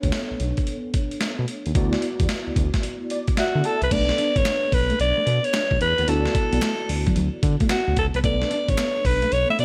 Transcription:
Already playing: B3 D4 A4 C#5
0.03 D2, kick, closed hi-hat
0.12 snare, closed hi-hat
0.31 B1
0.40 B1, closed hi-hat
0.57 kick, closed hi-hat
0.67 closed hi-hat
0.94 kick, closed hi-hat
1.11 closed hi-hat
1.21 snare, closed hi-hat
1.39 B2
1.48 closed hi-hat
1.66 D#2, closed hi-hat
1.75 D2 B3 E4 F#4 D5, kick, closed hi-hat
1.93 snare
2.02 closed hi-hat
2.20 E2, kick, closed hi-hat
2.29 snare, closed hi-hat
2.47 D2
2.56 D2, kick, closed hi-hat
2.74 kick, snare, closed hi-hat
2.83 closed hi-hat
3.10 D5, closed hi-hat
3.27 kick, closed hi-hat
3.37 F#4 E5, snare, closed hi-hat
3.55 D3
3.64 A4 A5, closed hi-hat
3.82 C2 B4, closed hi-hat
3.91 B1 A3 B3 D4 A4 B4 D5, kick, closed hi-hat, crash
4.09 snare
4.18 D4, closed hi-hat
4.36 A1 C#5, muted clean electric guitar stroke, kick, closed hi-hat
4.45 B3, snare, clap, closed hi-hat
4.72 B1 B4, muted clean electric guitar stroke, kick, open hi-hat
4.90 A3, closed hi-hat
4.99 B1 D5, muted clean electric guitar stroke, closed hi-hat
5.17 A3
5.26 B2 B3, closed hi-hat
5.44 C#5, closed hi-hat
5.53 D4, snare, clap, closed hi-hat
5.71 B1, kick
5.81 E2 B4, muted clean electric guitar stroke, closed hi-hat
5.98 D#2 B3, closed hi-hat
6.07 D2 B3 D4 E4 F#4 A4 D5, closed hi-hat
6.26 snare
6.35 muted clean electric guitar stroke, kick, closed hi-hat
6.52 B1 B3, closed hi-hat
6.62 A3, snare, clap, closed hi-hat
6.89 D2, muted clean electric guitar stroke, open hi-hat
7.06 F#3, kick, closed hi-hat
7.16 D2 F#3, closed hi-hat
7.43 D3, muted clean electric guitar stroke, kick, closed hi-hat
7.60 A3, kick, closed hi-hat
7.69 B3 F#4, snare, clap, closed hi-hat
7.88 D2
7.96 C#2 A4, muted clean electric guitar stroke, kick, closed hi-hat
8.14 C2 B3 B4, closed hi-hat
8.23 B1 A3 B3 D4 A4 B4 D5, kick, closed hi-hat
8.42 snare
8.51 D4, closed hi-hat
8.69 A1 C#5, muted clean electric guitar stroke, kick, closed hi-hat
8.78 B3, snare, clap, closed hi-hat
9.05 B1 B4, muted clean electric guitar stroke, kick, open hi-hat
9.22 A3, closed hi-hat
9.32 B1 C#5, muted clean electric guitar stroke, closed hi-hat
9.49 A3 E5
9.59 B2 B3 D5, closed hi-hat

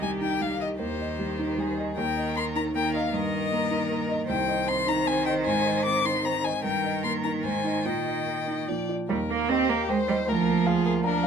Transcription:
Already playing: C2 D#3 G4 D#5
0.02 G3 G#5
0.21 D#4 G5
0.41 G3 F5
0.60 D#5
0.79 D#2 D#3 G4 C5
0.99 D#5
1.19 G3
1.39 D#4
1.58 G3 G#4
1.78 D#5
1.97 D#2 D#3 A#4 G5
2.17 D#5
2.36 A#3 C6
2.56 D#4 A#5
2.75 D#3 A#3 A#4 G5
2.94 D#5 F5
3.13 G2 D#3 A#4 D#5
3.33 D#5
3.52 A#3
3.71 D#4
3.90 A#3
4.09 D#5
4.29 C2 D#3 C5 G5
4.48 D#5
4.67 C4 C6
4.87 D#4 A#5
5.07 C4 G#5
5.26 D#5 G5
5.45 G#2 G#5
5.66 D#5
5.85 C4 D6
6.05 D#4 C6
6.24 C4 A#5
6.44 D#5 G#5
6.64 G2 D#3 A#4 G5
6.84 D#5
7.04 A#3 C6
7.24 D#4 A#5
7.44 G#2 C5 G#5
7.64 D#4 D#5
7.85 A#2 D#5 G5
8.06 D#5
8.27 A#3
8.48 D#4
8.68 A#2 F3 D5
8.89 F4 D5
9.09 D#2 G3 A#4
9.29 A#3
9.49 C4 G4 D#5
9.69 A#3 A#4
9.89 G#3 C5 G5
10.08 G3 D#5
10.28 D2 F3 A#4
10.47 A#3
10.66 F4 G#4 F5
10.85 G#4 A#4
11.04 D4 A#4 A#5
11.23 F5

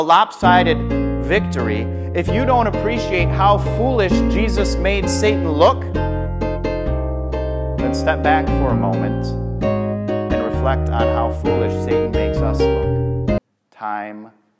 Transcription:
0.42 A#1 A#3 C#4 G#4 C5
0.90 C#4 G#4 C5
1.35 F2 F3
1.59 C#4 G#4 C5
2.26 F1 F3 D#4 A4 C5
2.73 D#4 A4 C5
2.96 D#4 A4 C5
3.18 C2 C3
3.65 D#4 A4 C5
4.10 A#1 A#3 C#4 G#4 C5
4.57 C#4 G#4 C5
5.02 F2 F3 C#4 G#4 C5
5.25 C#4 G#4 C5
5.94 F1 F3 D#4 A4 C5
6.41 D#4 A4 C5
6.64 D#4 A4 C5
6.86 C2 C3
7.32 D#4 A4 C5
7.78 D#2 D#3 C#4 G4 C5
8.24 C#4 G4 C5
8.47 A#1 C#4 G4 C5
8.69 A#1 A#2
8.93 C#4 G4 C5
9.61 G#1 G#3 D#4 F#4 C#5
10.08 D#4 F#4 C#5
10.30 D#2 D#4 F#4 C#5
10.53 D#2 D#3
10.99 D#4 F#4 C#5
11.45 F#1 F#3 D#4 G#4 A#4
11.90 D#4 G#4 A#4
12.13 C#2 D#4 G#4 A#4
12.36 C#2 C#3
12.59 C#4 G4 A#4
12.82 E1
13.28 G#1 G#3 D#4 F4 C5

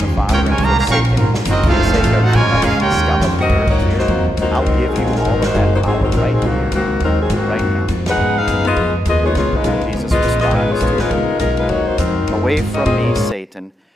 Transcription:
0.00 D#2 D#3 C#4 G4, kick
0.04 C5
0.11 C#2
0.18 A#1, kick
0.29 C#2 D#3 F3 A#3 C4 C#4 G4 A#4 C5 C#5 G5, kick, hi-hat pedal, ride
0.33 F4
0.46 G#3, ride
0.50 F4 A#4 C#5 G#5
0.58 C2 C#3 D#3 G3 A#3 C#4 G4 C5, kick, ride
0.63 G4 C#5 F5 A#5
0.77 C#3 G3 A#3 G4 C#5 F5 A#5
0.87 A#1 D#3 G3 A#3 C#4 G4 C5, kick, hi-hat pedal, ride
0.91 A#4 F5 G5 C#6
1.05 ride
1.16 G#1 G#2 F#3 C4 F4 A#4, kick, ride
1.34 muted upright bass stroke, snare
1.45 F#1 G#2 F#3 C4 D#4 F4, kick, hi-hat pedal, ride
1.50 C4 F#4 A#4 D#5
1.63 C#3 F3 A3 C4 D#4 F4, kick, crash
1.68 D#4 A4 C5 F5
1.75 F1 F3 C#4 D#4 A4
1.92 snare
2.04 A1 F3 C#4 D#4 A4, kick, hi-hat pedal, ride
2.23 D#4 F#4 A4 C5 F#5
2.33 A#1 A#2 C#3 F3 G#3 C#4 F4 A#4 C#5 G#5, kick, ride
2.38 F4
2.43 G#1
2.53 F1
2.62 C#2 A#2 G#3 C#4 F4 G#4 A#4 F5, kick, hi-hat pedal, ride
2.80 A#3 C#4 F4 G4 A#4 C#5 G5, ride
2.92 D#2 D#3 C#4 G4 C5, snare
3.20 F2 D#3 G3 C#4 F4 G4 C5, snare, hi-hat pedal
3.39 C4 F#4 A#4 D#5, floor tom
3.49 G#2 F#3 C4, kick, crash
3.54 F4
3.67 A#3 D#4 F#4 C#5, kick, crash
3.79 F#2 G#2 F#3 C4 F4, hi-hat pedal
3.89 snare
3.99 A#3 D#4 F#4 C5, snare
4.08 F2 G#2 F#3 A#3 C4 D#4 F4, kick, ride
4.18 D#2
4.28 C2
4.37 D#2 G#2 F#3 A#3 C4 D#4 F4 F#4 C5, kick, hi-hat pedal, ride
4.55 F#3 C4 D#4 A#4, ride
4.66 C2 G#2 F#3 C4, kick, ride
4.71 F4
4.87 F#3 C4 D#4 G#4
4.96 A#1 G#2 F#3 A#3 C4 D#4 F4, kick, hi-hat pedal, ride
5.06 snare
5.13 snare, ride
5.17 F#3 C4 D#4 A#4
5.25 G#1 G#2 F#3 C4, kick, ride
5.29 F4
5.42 F#4, snare, ride
5.46 A#3 D#4 C5
5.54 F#1 G#2 F#3 A#3 C4 D#4 F4 G#4, hi-hat pedal
5.75 A#3 D#4 F#4 C5
5.83 G#1 G#2 F#3 C4 D#4 F4 G#4, kick, ride
6.01 F#3 C4 D#4 A#4, kick
6.12 A#1 G#2 F#3 C4 D#4 F4 A#4, kick, hi-hat pedal, ride
6.16 C4
6.33 F#3 C4 D#4 G#4
6.42 C2 G#2 D#3 F#3 A#3 C4 D#4 F4 F#4, kick, ride
6.46 F4
6.72 C#2 G#2 D#3 F#3 A#3 C4 F4 F#4, kick, hi-hat pedal, ride
7.00 D#2 G#2 F#3 C4 F4, kick, ride
7.04 F#3 C4 D#4 A#4
7.21 F#3 C4 D#4 G#4
7.29 G#2 D#3 F#3 A#3 C4 F4 F#4, kick, hi-hat pedal, ride
7.59 F#2 G#2 F#3 C4 F4, kick, ride
7.88 F2 G#2 F#3 C4 F4, kick, hi-hat pedal, ride
8.06 D#4 G#4 B4 F#5, snare, ride
8.17 G#2 C#3 B3 F4
8.21 A#4
8.38 D#4 G#4 B4 F5
8.47 F#2 C#3 B3 F4 A#4, kick, hi-hat pedal, ride
8.64 G#3 A#3 B3 D#4 F4 G#4 D#5, ride
8.76 F2 C#3 B3 F4, kick, ride
8.81 A#4
9.05 D#2 C#3 B3 F4 G#4 A#4 D#5, kick, hi-hat pedal, ride
9.23 G#3 A#3 B3 D#4 F4 G#4 C#5
9.35 C#2 C#3 B3 F4 G#4 C#5, kick, snare, ride
9.39 A#4
9.52 G#3 D#4 F4 B4, muted upright bass stroke, kick
9.64 B1 C#3 G#3 A#3 B3 D#4 F4 A#4, kick, hi-hat pedal, ride
9.81 muted upright bass stroke, ride
9.93 C#2 C#3 B3 F4, kick, ride
9.97 A#4
10.11 B3 F4 G#4 D#5, kick, crash
10.22 A#1 C#3 B3 F4 A#4, hi-hat pedal
10.39 B3 F4 G#4 D#5, snare, ride
10.51 G#1 C#3 G#3 B3 D#4 F4 B4, kick, ride
10.55 A#4
10.71 B3 F4 G#4 C#5
10.80 A#1 C#3 G#3 A#3 B3 D#4 F4 A#4, kick, hi-hat pedal, ride
10.91 G#1
10.98 F1 G#3 D#4 F4 B4, snare, ride
11.10 C#2 C#3 G#3 B3 D#4 F4 A#4, kick, ride
11.28 muted upright bass stroke
11.39 B1 C#3 G#3 B3 D#4 F4 A#4, kick, hi-hat pedal, ride
11.57 G#3 D#4 F4 B4, ride
11.69 D#2 G#2 F#3 A#3 C4 D#4 F4 F#4 C#5, kick, ride
11.87 A#3 D#4 F#4 C5, muted upright bass stroke
11.98 F2 G#2 F#3 C4 D#4 F4 A#4, kick, hi-hat pedal, ride
12.27 F#2 G#2 F#3 C4 F4, kick, ride
12.57 G#2 F#3 C4 F4, kick, hi-hat pedal, ride
12.73 C4 F#4 A#4 D#5, ride
12.86 A#2 G#3 C4 C#4 F4 G#4 D#5, kick, ride
12.90 F4
13.03 A#3 F4 G#4 C#5
13.15 G#2 A#2 G#3 C#4 F4, kick, hi-hat pedal, ride

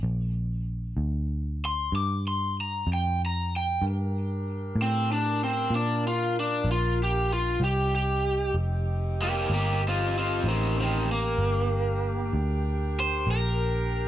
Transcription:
0.03 A#1
0.97 D2
1.65 C6
1.92 G2 D6
2.28 C6
2.61 A#5
2.87 F2
2.93 G5
3.26 A#5
3.56 G5
3.82 G2 D4 G4 A#4
4.76 A2
4.82 C4
5.12 D4
5.44 C4
5.70 A#2 F4
5.75 D4
6.08 F4
6.40 D4
6.65 A#1
6.71 F4
7.04 G4
7.33 F4
7.60 C2 C4 D#4 G4
7.95 G4
8.54 F1
9.22 A#3 G4
9.50 G1 A#3
9.54 G4
9.88 C4 F4
10.18 C4 F4
10.44 A1
10.48 D#3 C4
10.80 D#3 C4
11.12 A#3
11.38 G1 D4 A#4
12.33 D2
13.00 C5
13.27 A#1
13.31 A#4

